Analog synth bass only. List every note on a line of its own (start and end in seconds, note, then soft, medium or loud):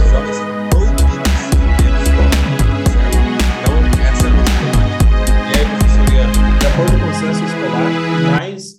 0.05 0.15 G#1 loud
0.72 0.82 C#2 loud
0.98 1.08 C#2 loud
1.25 1.35 C#2 loud
1.52 1.62 C#2 loud
1.65 1.75 C#2 loud
1.79 1.89 C#2 loud
2.06 2.15 C#2 medium
2.19 2.29 C#2 loud
2.32 2.42 C#2 loud
2.59 2.69 A1 loud
2.86 2.96 B1 loud
3.13 3.23 B1 loud
3.39 3.49 B1 loud
3.66 3.76 B1 loud
3.80 3.89 B1 loud
3.93 4.03 B1 loud
4.20 4.30 B1 loud
4.33 4.43 B1 loud
4.47 4.56 B1 loud
4.73 4.83 F#1 medium
5.00 5.10 G#1 loud
5.27 5.37 G#1 medium
5.54 5.64 G#1 loud
5.81 5.91 G#1 loud
5.94 6.04 G#1 loud
6.07 6.17 G#1 loud
6.34 6.44 G#1 loud
6.48 6.57 G#1 loud
6.61 6.71 G#1 loud
6.88 6.98 F#1 medium